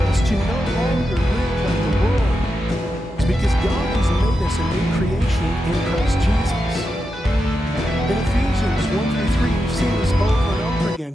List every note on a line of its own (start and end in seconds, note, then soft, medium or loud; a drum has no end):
0.00 0.14 F#1 medium
0.00 0.15 F#2 medium
0.00 0.15 C#3 medium
0.00 0.28 E3 medium
0.00 0.15 F#3 medium
0.00 0.28 G#3 medium
0.00 0.27 B3 medium
0.00 0.26 G#4 medium
0.00 0.15 G5 medium
0.00 snare soft
0.15 0.39 E1 medium
0.15 0.36 E2 medium
0.15 0.36 B2 medium
0.15 0.30 E5 medium
0.15 kick medium
0.15 open hi-hat medium
0.27 0.39 E3 soft
0.27 0.40 G#3 soft
0.27 0.40 B3 soft
0.27 0.41 G#4 medium
0.27 0.66 D5 medium
0.40 0.65 E1 medium
0.40 0.65 E2 medium
0.40 0.65 B2 medium
0.40 0.54 E3 medium
0.40 0.64 E3 loud
0.40 0.53 G#3 medium
0.40 0.53 B3 medium
0.40 0.52 G#4 medium
0.53 0.65 E3 soft
0.53 0.66 G#3 soft
0.53 0.66 B3 soft
0.53 0.66 G#4 soft
0.65 0.90 A1 medium
0.65 0.92 E2 medium
0.65 0.90 A2 loud
0.65 0.92 B2 medium
0.65 0.91 E3 medium
0.65 0.90 E3 medium
0.65 0.91 G#3 medium
0.65 0.91 A3 loud
0.65 0.91 B3 medium
0.65 0.92 G#4 medium
0.65 2.15 B4 loud
0.65 snare loud
0.65 open hi-hat medium
0.91 1.15 E1 medium
0.91 1.12 E2 medium
0.91 1.12 B2 medium
0.91 1.04 E3 medium
0.91 1.04 G#3 medium
0.91 1.04 B3 medium
0.91 1.03 G#4 medium
1.04 1.15 E3 soft
1.04 1.16 G#3 soft
1.04 1.16 B3 soft
1.04 1.16 G#4 medium
1.16 1.64 E1 medium
1.16 1.66 E2 medium
1.16 1.29 E2 medium
1.16 1.29 B2 medium
1.16 1.66 B2 medium
1.16 1.30 E3 medium
1.16 1.66 E3 loud
1.16 1.29 G#3 medium
1.16 1.28 B3 medium
1.16 1.28 G#4 medium
1.16 kick medium
1.16 open hi-hat medium
1.29 1.40 E3 soft
1.29 1.40 G#3 soft
1.29 1.42 B3 medium
1.29 1.42 G#4 medium
1.41 1.66 E3 medium
1.41 1.67 G#3 medium
1.41 1.67 B3 medium
1.41 1.67 G#4 medium
1.56 snare soft
1.66 1.91 G#1 loud
1.66 1.93 E2 medium
1.66 1.91 G#2 medium
1.66 1.93 B2 medium
1.66 1.92 D#3 loud
1.66 1.90 E3 medium
1.66 1.92 G#3 medium
1.66 1.91 G#3 medium
1.66 1.92 B3 medium
1.66 1.92 G#4 medium
1.66 snare loud
1.66 open hi-hat medium
1.91 2.16 F#1 medium
1.91 2.17 F#2 medium
1.91 2.17 C#3 medium
1.91 2.30 E3 medium
1.91 2.17 F#3 medium
1.91 2.30 G#3 medium
1.91 2.29 B3 medium
1.91 2.28 G#4 medium
1.91 kick medium
2.17 2.42 E1 medium
2.17 2.43 E2 medium
2.17 2.42 B2 medium
2.17 2.42 E3 medium
2.17 kick loud
2.17 open hi-hat medium
2.30 2.41 E3 soft
2.30 2.42 G#3 medium
2.30 2.43 B3 medium
2.30 2.43 G#4 medium
2.42 2.67 A1 medium
2.42 2.68 A2 medium
2.42 2.68 E3 medium
2.42 2.68 G#3 medium
2.42 2.68 A3 medium
2.42 2.68 B3 medium
2.42 2.68 G#4 medium
2.68 2.94 E2 medium
2.68 2.94 B2 medium
2.68 2.94 E3 medium
2.68 2.94 G#3 medium
2.68 2.95 B3 medium
2.68 2.95 G#4 medium
2.68 snare loud
2.68 open hi-hat medium
2.95 3.07 E3 medium
2.95 3.07 G#3 medium
2.95 3.07 B3 medium
2.95 3.05 G#4 medium
3.07 3.19 E3 soft
3.07 3.19 G#3 soft
3.07 3.19 B3 medium
3.07 3.19 G#4 soft
3.18 3.43 E1 medium
3.18 3.39 E2 medium
3.18 3.32 E2 medium
3.18 3.40 B2 medium
3.18 3.33 B2 medium
3.18 3.32 E3 medium
3.18 3.32 G#3 medium
3.18 3.31 B3 medium
3.18 3.31 G#4 medium
3.18 3.33 D5 medium
3.18 kick medium
3.18 open hi-hat medium
3.32 3.42 E3 soft
3.32 3.43 G#3 soft
3.32 3.44 B3 soft
3.32 3.44 G#4 soft
3.32 3.45 E5 medium
3.43 3.92 E1 medium
3.43 3.93 E2 medium
3.43 3.94 B2 medium
3.43 3.69 E3 medium
3.43 3.94 E3 medium
3.43 3.69 G#3 medium
3.43 3.69 B3 medium
3.43 3.69 G#4 medium
3.43 3.57 G5 medium
3.43 kick loud
3.58 3.83 E5 medium
3.58 snare soft
3.69 3.95 E2 medium
3.69 3.95 B2 medium
3.69 3.94 E3 medium
3.69 3.94 G#3 medium
3.69 3.95 B3 medium
3.69 3.95 G#4 medium
3.69 snare loud
3.69 open hi-hat medium
3.82 3.95 G5 medium
3.93 4.19 F#1 medium
3.93 4.19 F#2 medium
3.93 4.20 C#3 medium
3.93 4.33 E3 soft
3.93 4.20 F#3 medium
3.93 4.33 G#3 medium
3.93 4.32 B3 medium
3.93 4.31 G#4 medium
3.93 4.19 D6 medium
3.93 kick loud
4.19 4.44 E1 medium
4.19 4.41 E2 medium
4.19 4.41 B2 medium
4.19 4.69 B5 loud
4.19 kick medium
4.19 open hi-hat medium
4.32 4.44 E3 soft
4.32 4.45 G#3 soft
4.32 4.46 B3 soft
4.32 4.46 G#4 soft
4.45 4.69 E1 medium
4.45 4.70 E2 medium
4.45 4.70 B2 medium
4.45 4.70 E3 medium
4.45 4.69 E3 medium
4.45 4.71 G#3 medium
4.45 4.70 B3 medium
4.45 4.71 G#4 medium
4.70 4.95 A1 medium
4.70 4.97 E2 medium
4.70 4.96 A2 medium
4.70 4.97 B2 medium
4.70 4.96 E3 medium
4.70 4.95 E3 medium
4.70 4.96 G#3 medium
4.70 4.96 A3 loud
4.70 4.96 B3 medium
4.70 4.97 G#4 medium
4.70 snare loud
4.70 open hi-hat medium
4.96 5.20 E1 medium
4.96 5.17 E2 medium
4.96 5.17 B2 medium
4.96 5.09 E3 medium
4.96 5.10 G#3 medium
4.96 5.09 B3 medium
4.96 5.09 G#4 medium
5.10 5.22 E3 soft
5.10 5.23 G#3 medium
5.10 5.23 B3 medium
5.10 5.23 G#4 medium
5.21 5.69 E1 medium
5.21 5.71 E2 medium
5.21 5.36 E2 medium
5.21 5.72 B2 medium
5.21 5.36 B2 medium
5.21 5.72 E3 medium
5.21 5.36 E3 medium
5.21 5.36 G#3 medium
5.21 5.35 B3 medium
5.21 5.34 G#4 medium
5.21 kick loud
5.21 open hi-hat medium
5.35 5.47 E3 soft
5.35 5.48 G#3 soft
5.35 5.49 B3 soft
5.35 5.48 G#4 medium
5.48 5.73 E3 medium
5.48 5.73 G#3 medium
5.48 5.74 B3 medium
5.48 5.74 G#4 medium
5.71 5.96 G#1 medium
5.71 5.99 E2 medium
5.71 5.96 G#2 medium
5.71 5.99 B2 medium
5.71 5.97 D#3 medium
5.71 5.97 E3 medium
5.71 5.97 G#3 loud
5.71 5.98 G#3 medium
5.71 5.99 B3 medium
5.71 5.99 G#4 medium
5.71 5.86 D5 loud
5.71 snare loud
5.71 open hi-hat medium
5.86 5.98 E5 medium
5.97 6.22 F#1 medium
5.97 6.22 F#2 medium
5.97 6.22 C#3 medium
5.97 6.37 E3 medium
5.97 6.23 F#3 medium
5.97 6.37 B3 medium
5.97 6.36 G#4 medium
5.97 6.51 G5 medium
5.97 kick loud
6.23 6.47 E1 medium
6.23 6.48 E2 medium
6.23 6.48 B2 medium
6.23 6.48 E3 medium
6.23 kick loud
6.23 open hi-hat medium
6.37 6.49 E3 soft
6.37 6.49 G#3 soft
6.37 6.50 B3 soft
6.37 6.49 G#4 medium
6.48 6.72 A1 medium
6.48 6.74 A2 medium
6.48 6.74 E3 medium
6.48 6.62 E3 medium
6.48 6.63 G#3 medium
6.48 6.74 A3 loud
6.48 6.63 B3 medium
6.48 6.62 G#4 medium
6.48 6.72 F5 medium
6.63 6.75 E3 soft
6.63 6.76 G#3 soft
6.63 6.76 B3 soft
6.63 6.75 G#4 soft
6.74 7.00 E2 medium
6.74 7.01 B2 medium
6.74 6.99 E3 medium
6.74 7.00 G#3 medium
6.74 7.01 B3 medium
6.74 7.01 G#4 medium
6.74 6.87 E5 medium
6.74 snare loud
6.74 open hi-hat medium
6.88 7.12 D5 medium
7.00 7.13 E3 medium
7.00 7.13 G#3 medium
7.00 7.13 B3 medium
7.00 7.12 G#4 medium
7.13 7.26 E3 soft
7.13 7.26 G#3 medium
7.13 7.26 B3 soft
7.13 7.26 G#4 soft
7.13 7.26 B4 medium
7.25 7.72 D2 medium
7.25 7.74 D3 medium
7.25 7.38 D3 medium
7.25 7.75 A3 medium
7.25 7.39 A3 medium
7.25 7.75 D4 medium
7.25 7.39 D4 medium
7.25 7.50 A4 loud
7.25 7.38 A4 medium
7.25 kick loud
7.25 open hi-hat medium
7.39 7.51 A3 soft
7.39 7.52 D4 soft
7.39 7.51 A4 medium
7.52 7.77 D3 medium
7.52 7.77 A3 medium
7.52 7.77 D4 medium
7.52 7.78 A4 medium
7.65 snare soft
7.74 8.22 E1 medium
7.74 8.25 E2 medium
7.74 8.02 E2 medium
7.74 8.26 B2 medium
7.74 8.02 B2 medium
7.74 8.26 E3 loud
7.74 8.02 E3 medium
7.74 8.02 B3 medium
7.74 8.02 E4 medium
7.74 8.02 G#4 medium
7.74 7.87 D5 medium
7.74 snare loud
7.74 open hi-hat soft
7.87 8.00 E5 medium
7.99 8.53 G5 loud
8.03 8.28 E3 medium
8.03 8.28 B3 medium
8.03 8.28 E4 medium
8.03 8.29 G#4 medium
8.16 snare soft
8.25 8.74 F#1 medium
8.25 8.76 F#2 medium
8.25 8.76 C#3 medium
8.25 8.76 F#3 medium
8.25 8.40 F#3 medium
8.25 8.40 C#4 medium
8.25 8.40 F#4 medium
8.25 8.39 C#5 medium
8.25 kick loud
8.25 open hi-hat medium
8.40 8.52 C#4 soft
8.40 8.53 F#4 medium
8.40 8.52 C#5 medium
8.53 8.65 F#3 medium
8.53 8.65 C#4 medium
8.53 8.65 F#4 medium
8.53 8.64 C#5 medium
8.53 8.74 F#5 loud
8.65 8.78 C#4 soft
8.65 8.78 F#4 soft
8.65 8.78 C#5 soft
8.76 9.24 D2 medium
8.76 9.27 D3 medium
8.76 9.02 D3 medium
8.76 9.27 A3 loud
8.76 9.03 A3 medium
8.76 9.27 D4 loud
8.76 9.03 D4 medium
8.76 9.04 A4 medium
8.76 8.89 E5 medium
8.76 snare loud
8.76 open hi-hat medium
8.89 9.14 D5 loud
9.03 9.16 D3 medium
9.03 9.16 A3 medium
9.03 9.16 D4 medium
9.03 9.15 A4 medium
9.14 9.29 A3 soft
9.14 9.29 D4 medium
9.14 9.28 A4 medium
9.14 9.27 B4 medium
9.27 9.75 E1 medium
9.27 9.77 E2 medium
9.27 9.41 E2 medium
9.27 9.77 B2 medium
9.27 9.41 B2 medium
9.27 9.78 E3 loud
9.27 9.41 E3 medium
9.27 9.41 B3 medium
9.27 9.52 E4 loud
9.27 9.40 E4 medium
9.27 9.40 G#4 medium
9.27 kick medium
9.27 open hi-hat medium
9.41 9.53 E3 soft
9.41 9.54 B3 soft
9.41 9.54 E4 soft
9.41 9.54 G#4 medium
9.54 9.79 E3 medium
9.54 9.79 B3 medium
9.54 9.79 E4 medium
9.54 9.79 G#4 medium
9.77 10.02 G#1 loud
9.77 10.04 E2 medium
9.77 10.03 G#2 medium
9.77 10.04 B2 medium
9.77 10.03 D#3 loud
9.77 10.03 E3 medium
9.77 10.03 G#3 loud
9.77 10.05 B3 medium
9.77 10.05 E4 medium
9.77 10.05 G#4 medium
9.77 10.03 E5 loud
9.77 snare loud
9.77 open hi-hat medium
10.03 10.27 F#1 medium
10.03 10.28 F#2 medium
10.03 10.28 C#3 medium
10.03 10.42 E3 medium
10.03 10.29 F#3 loud
10.03 10.43 B3 medium
10.03 10.42 E4 medium
10.03 10.28 B5 medium
10.03 kick loud
10.07 10.42 G#4 medium
10.17 snare soft
10.28 10.53 E1 medium
10.28 10.53 E2 medium
10.28 10.54 B2 medium
10.28 10.53 E3 loud
10.28 10.53 D6 loud
10.28 kick loud
10.28 open hi-hat medium
10.43 10.53 E3 soft
10.43 10.54 B3 soft
10.43 10.55 E4 soft
10.43 10.55 G#4 medium
10.53 10.78 A1 loud
10.53 10.79 A2 loud
10.53 10.79 E3 medium
10.53 10.79 A3 loud
10.53 10.80 B3 medium
10.53 10.79 E4 medium
10.53 10.79 G#4 medium
10.53 10.97 B5 medium
10.79 10.97 E2 medium
10.79 10.97 B2 medium
10.79 10.97 E3 medium
10.79 10.97 B3 medium
10.79 10.97 E4 medium
10.79 10.97 G#4 medium
10.79 snare loud
10.79 open hi-hat medium